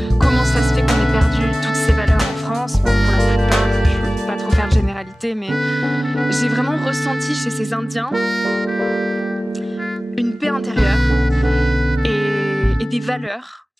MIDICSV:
0, 0, Header, 1, 6, 480
1, 0, Start_track
1, 0, Key_signature, 2, "minor"
1, 0, Tempo, 659341
1, 165, Time_signature, 4, 2, 24, 8
1, 9659, End_track
2, 0, Start_track
2, 0, Title_t, "Horn section"
2, 0, Program_c, 0, 61
2, 167, Note_on_c, 0, 61, 92
2, 167, Note_on_c, 0, 69, 92
2, 167, Note_on_c, 0, 76, 97
2, 1817, Note_off_c, 0, 61, 0
2, 1817, Note_off_c, 0, 69, 0
2, 1817, Note_off_c, 0, 76, 0
2, 2082, Note_on_c, 0, 58, 86
2, 2082, Note_on_c, 0, 74, 90
2, 2082, Note_on_c, 0, 81, 81
2, 3495, Note_off_c, 0, 58, 0
2, 3495, Note_off_c, 0, 74, 0
2, 3495, Note_off_c, 0, 81, 0
2, 9659, End_track
3, 0, Start_track
3, 0, Title_t, "Muted trumpet"
3, 0, Program_c, 1, 59
3, 160, Note_on_c, 1, 71, 113
3, 523, Note_off_c, 1, 71, 0
3, 550, Note_on_c, 1, 69, 76
3, 637, Note_off_c, 1, 69, 0
3, 641, Note_on_c, 1, 71, 87
3, 1003, Note_off_c, 1, 71, 0
3, 1031, Note_on_c, 1, 69, 89
3, 1721, Note_off_c, 1, 69, 0
3, 2085, Note_on_c, 1, 70, 110
3, 2445, Note_off_c, 1, 70, 0
3, 2459, Note_on_c, 1, 67, 75
3, 3012, Note_off_c, 1, 67, 0
3, 3286, Note_on_c, 1, 65, 78
3, 3415, Note_off_c, 1, 65, 0
3, 4000, Note_on_c, 1, 71, 89
3, 4363, Note_off_c, 1, 71, 0
3, 4391, Note_on_c, 1, 69, 67
3, 4477, Note_off_c, 1, 69, 0
3, 4485, Note_on_c, 1, 71, 75
3, 4845, Note_off_c, 1, 71, 0
3, 4873, Note_on_c, 1, 69, 82
3, 5562, Note_off_c, 1, 69, 0
3, 5925, Note_on_c, 1, 70, 100
3, 6285, Note_off_c, 1, 70, 0
3, 6311, Note_on_c, 1, 67, 74
3, 6858, Note_off_c, 1, 67, 0
3, 7123, Note_on_c, 1, 65, 72
3, 7253, Note_off_c, 1, 65, 0
3, 7840, Note_on_c, 1, 71, 105
3, 8203, Note_off_c, 1, 71, 0
3, 8230, Note_on_c, 1, 69, 71
3, 8317, Note_off_c, 1, 69, 0
3, 8323, Note_on_c, 1, 71, 81
3, 8684, Note_off_c, 1, 71, 0
3, 8713, Note_on_c, 1, 69, 83
3, 9402, Note_off_c, 1, 69, 0
3, 9659, End_track
4, 0, Start_track
4, 0, Title_t, "Tine electric piano"
4, 0, Program_c, 2, 4
4, 0, Note_on_c, 2, 55, 81
4, 0, Note_on_c, 2, 58, 70
4, 0, Note_on_c, 2, 65, 72
4, 0, Note_on_c, 2, 69, 79
4, 146, Note_off_c, 2, 55, 0
4, 149, Note_off_c, 2, 58, 0
4, 150, Note_on_c, 2, 50, 101
4, 153, Note_off_c, 2, 65, 0
4, 156, Note_off_c, 2, 69, 0
4, 158, Note_on_c, 2, 59, 92
4, 165, Note_on_c, 2, 61, 84
4, 172, Note_on_c, 2, 69, 105
4, 382, Note_off_c, 2, 50, 0
4, 386, Note_off_c, 2, 59, 0
4, 390, Note_off_c, 2, 61, 0
4, 393, Note_off_c, 2, 69, 0
4, 397, Note_on_c, 2, 50, 97
4, 403, Note_on_c, 2, 59, 87
4, 411, Note_on_c, 2, 61, 98
4, 417, Note_on_c, 2, 69, 104
4, 626, Note_off_c, 2, 50, 0
4, 629, Note_off_c, 2, 59, 0
4, 633, Note_off_c, 2, 61, 0
4, 636, Note_off_c, 2, 69, 0
4, 637, Note_on_c, 2, 50, 97
4, 643, Note_on_c, 2, 59, 88
4, 650, Note_on_c, 2, 61, 88
4, 657, Note_on_c, 2, 69, 104
4, 1988, Note_off_c, 2, 50, 0
4, 1991, Note_off_c, 2, 59, 0
4, 1995, Note_off_c, 2, 61, 0
4, 1998, Note_off_c, 2, 69, 0
4, 2064, Note_on_c, 2, 55, 93
4, 2071, Note_on_c, 2, 58, 87
4, 2078, Note_on_c, 2, 65, 91
4, 2084, Note_on_c, 2, 70, 106
4, 2299, Note_off_c, 2, 55, 0
4, 2303, Note_off_c, 2, 58, 0
4, 2306, Note_off_c, 2, 65, 0
4, 2308, Note_on_c, 2, 55, 96
4, 2309, Note_off_c, 2, 70, 0
4, 2315, Note_on_c, 2, 58, 94
4, 2321, Note_on_c, 2, 65, 94
4, 2328, Note_on_c, 2, 69, 100
4, 2541, Note_off_c, 2, 55, 0
4, 2545, Note_off_c, 2, 58, 0
4, 2548, Note_off_c, 2, 65, 0
4, 2551, Note_off_c, 2, 69, 0
4, 2560, Note_on_c, 2, 55, 104
4, 2566, Note_on_c, 2, 58, 82
4, 2573, Note_on_c, 2, 65, 86
4, 2579, Note_on_c, 2, 69, 114
4, 3523, Note_off_c, 2, 55, 0
4, 3526, Note_off_c, 2, 58, 0
4, 3529, Note_off_c, 2, 65, 0
4, 3532, Note_off_c, 2, 69, 0
4, 3993, Note_on_c, 2, 50, 92
4, 4000, Note_on_c, 2, 59, 83
4, 4007, Note_on_c, 2, 61, 79
4, 4015, Note_on_c, 2, 69, 94
4, 4224, Note_off_c, 2, 50, 0
4, 4227, Note_off_c, 2, 59, 0
4, 4231, Note_off_c, 2, 61, 0
4, 4235, Note_off_c, 2, 69, 0
4, 4238, Note_on_c, 2, 50, 89
4, 4244, Note_on_c, 2, 59, 82
4, 4252, Note_on_c, 2, 61, 87
4, 4258, Note_on_c, 2, 69, 96
4, 4467, Note_off_c, 2, 50, 0
4, 4469, Note_off_c, 2, 59, 0
4, 4473, Note_off_c, 2, 61, 0
4, 4476, Note_off_c, 2, 69, 0
4, 4476, Note_on_c, 2, 50, 89
4, 4482, Note_on_c, 2, 59, 81
4, 4489, Note_on_c, 2, 61, 79
4, 4495, Note_on_c, 2, 69, 96
4, 5828, Note_off_c, 2, 50, 0
4, 5831, Note_off_c, 2, 59, 0
4, 5834, Note_off_c, 2, 61, 0
4, 5837, Note_off_c, 2, 69, 0
4, 5906, Note_on_c, 2, 55, 89
4, 5912, Note_on_c, 2, 58, 83
4, 5919, Note_on_c, 2, 65, 89
4, 5924, Note_on_c, 2, 70, 99
4, 6138, Note_off_c, 2, 55, 0
4, 6143, Note_off_c, 2, 58, 0
4, 6147, Note_off_c, 2, 65, 0
4, 6147, Note_on_c, 2, 55, 92
4, 6150, Note_off_c, 2, 70, 0
4, 6153, Note_on_c, 2, 58, 84
4, 6160, Note_on_c, 2, 65, 93
4, 6168, Note_on_c, 2, 69, 94
4, 6381, Note_off_c, 2, 55, 0
4, 6384, Note_off_c, 2, 58, 0
4, 6387, Note_off_c, 2, 65, 0
4, 6391, Note_off_c, 2, 69, 0
4, 6398, Note_on_c, 2, 55, 98
4, 6406, Note_on_c, 2, 58, 79
4, 6413, Note_on_c, 2, 65, 81
4, 6419, Note_on_c, 2, 69, 106
4, 7525, Note_off_c, 2, 55, 0
4, 7528, Note_off_c, 2, 58, 0
4, 7532, Note_off_c, 2, 65, 0
4, 7535, Note_off_c, 2, 69, 0
4, 7599, Note_on_c, 2, 55, 81
4, 7606, Note_on_c, 2, 58, 66
4, 7612, Note_on_c, 2, 65, 70
4, 7619, Note_on_c, 2, 69, 75
4, 7827, Note_off_c, 2, 55, 0
4, 7830, Note_off_c, 2, 58, 0
4, 7833, Note_off_c, 2, 65, 0
4, 7833, Note_on_c, 2, 50, 98
4, 7837, Note_off_c, 2, 69, 0
4, 7841, Note_on_c, 2, 59, 86
4, 7847, Note_on_c, 2, 61, 83
4, 7853, Note_on_c, 2, 69, 98
4, 8064, Note_off_c, 2, 50, 0
4, 8068, Note_off_c, 2, 59, 0
4, 8071, Note_off_c, 2, 61, 0
4, 8074, Note_off_c, 2, 69, 0
4, 8078, Note_on_c, 2, 50, 92
4, 8085, Note_on_c, 2, 59, 83
4, 8091, Note_on_c, 2, 61, 93
4, 8098, Note_on_c, 2, 69, 97
4, 8306, Note_off_c, 2, 50, 0
4, 8310, Note_off_c, 2, 59, 0
4, 8313, Note_off_c, 2, 61, 0
4, 8316, Note_off_c, 2, 69, 0
4, 8319, Note_on_c, 2, 50, 92
4, 8325, Note_on_c, 2, 59, 80
4, 8332, Note_on_c, 2, 61, 82
4, 8339, Note_on_c, 2, 69, 101
4, 9659, Note_off_c, 2, 50, 0
4, 9659, Note_off_c, 2, 59, 0
4, 9659, Note_off_c, 2, 61, 0
4, 9659, Note_off_c, 2, 69, 0
4, 9659, End_track
5, 0, Start_track
5, 0, Title_t, "Fingered electric bass"
5, 0, Program_c, 3, 33
5, 73, Note_on_c, 3, 34, 92
5, 158, Note_off_c, 3, 34, 0
5, 168, Note_on_c, 3, 35, 116
5, 1098, Note_off_c, 3, 35, 0
5, 1517, Note_on_c, 3, 33, 99
5, 1601, Note_off_c, 3, 33, 0
5, 1995, Note_on_c, 3, 30, 94
5, 2079, Note_off_c, 3, 30, 0
5, 2091, Note_on_c, 3, 31, 116
5, 3019, Note_off_c, 3, 31, 0
5, 3438, Note_on_c, 3, 35, 92
5, 3521, Note_off_c, 3, 35, 0
5, 7851, Note_on_c, 3, 35, 110
5, 8779, Note_off_c, 3, 35, 0
5, 9195, Note_on_c, 3, 33, 93
5, 9279, Note_off_c, 3, 33, 0
5, 9659, End_track
6, 0, Start_track
6, 0, Title_t, "Drums"
6, 71, Note_on_c, 9, 42, 56
6, 144, Note_off_c, 9, 42, 0
6, 160, Note_on_c, 9, 42, 97
6, 165, Note_on_c, 9, 36, 116
6, 233, Note_off_c, 9, 42, 0
6, 238, Note_off_c, 9, 36, 0
6, 302, Note_on_c, 9, 42, 55
6, 374, Note_off_c, 9, 42, 0
6, 406, Note_on_c, 9, 42, 93
6, 479, Note_off_c, 9, 42, 0
6, 543, Note_on_c, 9, 42, 51
6, 616, Note_off_c, 9, 42, 0
6, 647, Note_on_c, 9, 39, 88
6, 650, Note_on_c, 9, 26, 66
6, 652, Note_on_c, 9, 38, 109
6, 720, Note_off_c, 9, 39, 0
6, 723, Note_off_c, 9, 26, 0
6, 724, Note_off_c, 9, 38, 0
6, 791, Note_on_c, 9, 42, 58
6, 863, Note_off_c, 9, 42, 0
6, 881, Note_on_c, 9, 42, 76
6, 882, Note_on_c, 9, 36, 85
6, 954, Note_off_c, 9, 42, 0
6, 955, Note_off_c, 9, 36, 0
6, 1021, Note_on_c, 9, 42, 60
6, 1094, Note_off_c, 9, 42, 0
6, 1112, Note_on_c, 9, 42, 95
6, 1185, Note_off_c, 9, 42, 0
6, 1266, Note_on_c, 9, 42, 50
6, 1339, Note_off_c, 9, 42, 0
6, 1349, Note_on_c, 9, 42, 73
6, 1375, Note_on_c, 9, 36, 94
6, 1422, Note_off_c, 9, 42, 0
6, 1447, Note_off_c, 9, 36, 0
6, 1505, Note_on_c, 9, 42, 55
6, 1514, Note_on_c, 9, 36, 105
6, 1578, Note_off_c, 9, 42, 0
6, 1587, Note_off_c, 9, 36, 0
6, 1604, Note_on_c, 9, 39, 86
6, 1606, Note_on_c, 9, 26, 76
6, 1609, Note_on_c, 9, 38, 109
6, 1677, Note_off_c, 9, 39, 0
6, 1679, Note_off_c, 9, 26, 0
6, 1681, Note_off_c, 9, 38, 0
6, 1743, Note_on_c, 9, 42, 59
6, 1816, Note_off_c, 9, 42, 0
6, 1850, Note_on_c, 9, 42, 81
6, 1923, Note_off_c, 9, 42, 0
6, 1992, Note_on_c, 9, 42, 57
6, 2065, Note_off_c, 9, 42, 0
6, 2081, Note_on_c, 9, 42, 96
6, 2153, Note_off_c, 9, 42, 0
6, 2222, Note_on_c, 9, 42, 58
6, 2295, Note_off_c, 9, 42, 0
6, 2325, Note_on_c, 9, 42, 95
6, 2398, Note_off_c, 9, 42, 0
6, 2463, Note_on_c, 9, 42, 52
6, 2535, Note_off_c, 9, 42, 0
6, 2566, Note_on_c, 9, 39, 88
6, 2570, Note_on_c, 9, 26, 63
6, 2570, Note_on_c, 9, 38, 113
6, 2639, Note_off_c, 9, 39, 0
6, 2643, Note_off_c, 9, 26, 0
6, 2643, Note_off_c, 9, 38, 0
6, 2710, Note_on_c, 9, 42, 57
6, 2783, Note_off_c, 9, 42, 0
6, 2801, Note_on_c, 9, 42, 78
6, 2803, Note_on_c, 9, 36, 85
6, 2874, Note_off_c, 9, 42, 0
6, 2875, Note_off_c, 9, 36, 0
6, 2941, Note_on_c, 9, 42, 58
6, 3014, Note_off_c, 9, 42, 0
6, 3033, Note_on_c, 9, 42, 92
6, 3106, Note_off_c, 9, 42, 0
6, 3187, Note_on_c, 9, 42, 51
6, 3260, Note_off_c, 9, 42, 0
6, 3271, Note_on_c, 9, 42, 70
6, 3296, Note_on_c, 9, 36, 98
6, 3344, Note_off_c, 9, 42, 0
6, 3368, Note_off_c, 9, 36, 0
6, 3425, Note_on_c, 9, 42, 54
6, 3435, Note_on_c, 9, 36, 103
6, 3498, Note_off_c, 9, 42, 0
6, 3508, Note_off_c, 9, 36, 0
6, 9659, End_track
0, 0, End_of_file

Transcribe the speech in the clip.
comment ça se fait qu'on ait perdu toutes ces valeurs en France? Pour la plupart, je ne veux pas trop faire de généralité, mais j'ai vraiment ressenti chez ces Indiens une paix intérieure et des valeurs